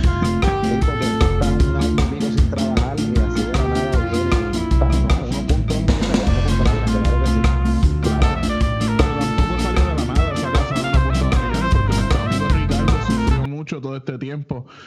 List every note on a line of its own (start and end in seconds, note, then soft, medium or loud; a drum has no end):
0.03 0.37 F1 loud
0.03 0.41 F4 medium
0.03 kick loud
0.03 closed hi-hat medium
0.24 0.39 A3 medium
0.24 0.39 C4 medium
0.24 0.40 F4 medium
0.24 closed hi-hat medium
0.42 0.76 G1 medium
0.42 0.79 G4 loud
0.42 kick medium
0.42 cross-stick loud
0.42 closed hi-hat medium
0.63 0.78 A3 medium
0.63 0.78 C4 medium
0.63 0.78 F4 medium
0.63 closed hi-hat medium
0.81 1.15 A1 medium
0.81 1.42 A4 loud
0.81 kick loud
0.81 closed hi-hat medium
1.02 1.17 A3 medium
1.02 1.17 C4 medium
1.02 1.18 F4 loud
1.02 closed hi-hat loud
1.21 1.54 F1 medium
1.21 kick loud
1.21 cross-stick loud
1.21 closed hi-hat medium
1.41 1.56 A3 medium
1.41 1.56 C4 medium
1.41 1.98 F4 medium
1.41 1.57 F4 medium
1.41 closed hi-hat loud
1.60 1.93 D2 loud
1.60 kick loud
1.60 closed hi-hat medium
1.80 1.95 A3 medium
1.80 1.95 D4 medium
1.80 1.96 F4 loud
1.80 closed hi-hat medium
1.98 2.32 E2 medium
1.98 kick medium
1.98 cross-stick loud
1.98 closed hi-hat medium
2.20 2.34 A3 medium
2.20 2.35 D4 medium
2.20 2.35 F4 medium
2.20 closed hi-hat medium
2.37 2.71 F2 medium
2.37 kick loud
2.37 closed hi-hat medium
2.58 2.73 A3 medium
2.58 2.74 D4 medium
2.58 2.74 F4 medium
2.58 closed hi-hat medium
2.77 3.10 A1 medium
2.77 kick loud
2.77 cross-stick loud
2.77 closed hi-hat medium
2.98 3.12 A3 medium
2.98 3.12 D4 medium
2.98 3.13 F4 medium
2.98 closed hi-hat loud
3.15 3.49 A#1 loud
3.15 3.53 F4 medium
3.15 kick loud
3.15 closed hi-hat medium
3.36 3.51 A#3 medium
3.36 3.51 D4 medium
3.36 3.52 F4 loud
3.36 closed hi-hat medium
3.54 3.88 D2 loud
3.54 3.94 G4 loud
3.54 kick loud
3.54 cross-stick loud
3.54 closed hi-hat medium
3.75 3.90 A#3 medium
3.75 3.90 D4 medium
3.75 3.90 F4 medium
3.75 closed hi-hat medium
3.92 4.27 F2 loud
3.92 4.54 F4 loud
3.92 kick loud
3.92 closed hi-hat medium
4.14 4.29 A#3 medium
4.14 4.29 D4 medium
4.14 4.29 F4 medium
4.14 closed hi-hat medium
4.32 4.66 A#1 medium
4.32 muted clean electric guitar stroke soft
4.32 kick loud
4.32 cross-stick loud
4.32 closed hi-hat medium
4.53 4.68 A#3 medium
4.53 4.68 D4 medium
4.53 5.12 E4 medium
4.53 4.68 F4 medium
4.53 closed hi-hat loud
4.71 5.05 C2 loud
4.71 kick loud
4.71 closed hi-hat medium
4.92 5.07 G3 medium
4.92 5.07 C4 medium
4.92 5.07 E4 loud
4.92 closed hi-hat loud
5.10 5.43 A#1 medium
5.10 kick loud
5.10 cross-stick loud
5.10 closed hi-hat medium
5.31 5.45 G3 medium
5.31 5.46 C4 medium
5.31 5.46 E4 loud
5.31 closed hi-hat medium
5.49 5.88 A1 medium
5.49 kick loud
5.49 closed hi-hat medium
5.69 5.84 G3 medium
5.69 5.85 C4 medium
5.69 5.85 E4 medium
5.69 closed hi-hat medium
5.88 6.21 G1 medium
5.88 kick loud
5.88 snare medium
6.01 snare medium
6.08 6.23 G3 medium
6.08 6.24 C4 medium
6.08 6.24 E4 medium
6.14 snare loud
6.27 6.66 F1 loud
6.27 6.51 D5 medium
6.27 kick loud
6.27 crash medium
6.48 6.62 A3 medium
6.48 6.63 C4 medium
6.48 6.63 F4 medium
6.48 6.66 C5 medium
6.48 closed hi-hat medium
6.66 6.99 A1 medium
6.66 6.90 A4 medium
6.66 kick loud
6.66 cross-stick loud
6.66 closed hi-hat medium
6.86 7.01 A3 medium
6.86 7.02 C4 medium
6.86 7.02 F4 medium
6.86 7.83 F4 medium
6.86 closed hi-hat medium
7.05 7.38 C2 loud
7.05 kick loud
7.05 closed hi-hat medium
7.26 7.40 A3 medium
7.26 7.41 C4 medium
7.26 7.41 F4 medium
7.26 closed hi-hat medium
7.44 7.77 C2 medium
7.44 kick loud
7.44 cross-stick loud
7.44 closed hi-hat medium
7.65 7.79 A3 medium
7.65 7.80 C4 medium
7.65 7.80 F4 loud
7.65 open hi-hat medium
7.83 8.22 D2 loud
7.83 kick loud
7.83 closed hi-hat medium
8.03 8.18 A3 medium
8.03 8.18 D4 medium
8.03 8.19 F4 loud
8.03 8.21 G4 medium
8.03 closed hi-hat loud
8.22 8.55 A#1 medium
8.22 8.34 A4 loud
8.22 kick medium
8.22 cross-stick loud
8.22 closed hi-hat medium
8.36 8.47 E5 medium
8.42 8.57 A3 medium
8.42 8.57 D4 loud
8.42 8.57 F4 loud
8.42 closed hi-hat medium
8.49 8.61 D5 medium
8.61 8.94 A1 loud
8.61 8.90 D5 medium
8.61 kick loud
8.61 closed hi-hat medium
8.81 8.96 A3 medium
8.81 8.96 D4 medium
8.81 8.96 F4 medium
8.81 closed hi-hat loud
8.88 9.03 A#4 medium
8.99 9.33 A1 medium
8.99 9.99 A4 medium
8.99 kick loud
8.99 cross-stick loud
8.99 closed hi-hat medium
9.19 9.34 A3 medium
9.19 9.35 D4 loud
9.19 9.35 F4 medium
9.19 closed hi-hat medium
9.38 9.72 A#1 loud
9.38 kick loud
9.38 closed hi-hat medium
9.59 9.74 A#3 medium
9.59 9.74 D4 medium
9.59 9.74 F4 loud
9.59 closed hi-hat loud
9.77 10.10 D2 loud
9.77 kick medium
9.77 cross-stick loud
9.77 closed hi-hat medium
9.97 10.12 A#3 medium
9.97 10.13 D4 loud
9.97 10.13 F4 loud
9.97 closed hi-hat medium
10.15 10.57 F2 medium
10.15 10.33 E5 medium
10.15 kick loud
10.15 closed hi-hat medium
10.31 10.46 D5 medium
10.36 10.51 A#3 medium
10.36 10.51 D4 medium
10.36 10.52 F4 medium
10.36 closed hi-hat medium
10.44 10.60 C5 medium
10.55 10.89 A#1 medium
10.55 10.73 D5 medium
10.55 kick loud
10.55 cross-stick loud
10.55 closed hi-hat medium
10.71 10.83 E5 loud
10.75 10.90 A#3 medium
10.75 10.91 D4 medium
10.75 10.91 F4 loud
10.75 closed hi-hat medium
10.84 10.99 F5 loud
10.94 11.27 C2 loud
10.94 11.12 C5 loud
10.94 kick loud
10.94 closed hi-hat medium
11.10 11.22 E5 medium
11.14 11.29 G3 medium
11.14 11.30 C4 medium
11.14 11.30 E4 loud
11.14 closed hi-hat loud
11.23 11.38 D5 medium
11.32 11.66 A1 medium
11.32 kick loud
11.32 cross-stick loud
11.32 closed hi-hat medium
11.36 11.51 C5 medium
11.50 11.68 G3 medium
11.50 11.63 A#4 medium
11.54 11.69 C4 loud
11.54 11.69 E4 medium
11.54 closed hi-hat medium
11.62 11.73 C5 loud
11.71 12.05 G1 loud
11.71 kick loud
11.71 closed hi-hat medium
11.75 11.89 C5 medium
11.88 12.07 G3 medium
11.88 11.99 A#4 medium
11.88 closed hi-hat loud
11.93 12.07 C4 medium
11.93 12.08 E4 loud
12.01 12.14 C5 medium
12.11 12.44 G1 medium
12.11 12.28 D5 loud
12.11 kick loud
12.11 cross-stick loud
12.11 closed hi-hat medium
12.27 12.38 E5 medium
12.31 12.46 G3 medium
12.31 12.46 C4 medium
12.31 12.46 E4 loud
12.31 closed hi-hat loud
12.40 12.55 C5 medium
12.50 12.89 F1 loud
12.50 12.64 A4 medium
12.50 kick loud
12.50 closed hi-hat medium
12.69 12.85 A3 medium
12.69 12.85 C4 loud
12.69 12.85 F4 loud
12.69 closed hi-hat loud
12.79 12.94 C5 medium
12.88 13.22 A1 medium
12.88 kick loud
12.88 cross-stick loud
12.88 closed hi-hat medium
12.92 13.03 A4 loud
13.05 13.23 A3 medium
13.05 13.19 C5 medium
13.09 13.24 C4 loud
13.09 13.24 F4 medium
13.09 closed hi-hat medium
13.18 13.29 A#4 loud
13.27 13.46 C2 loud
13.27 13.36 A4 medium
13.27 kick loud
13.27 closed hi-hat medium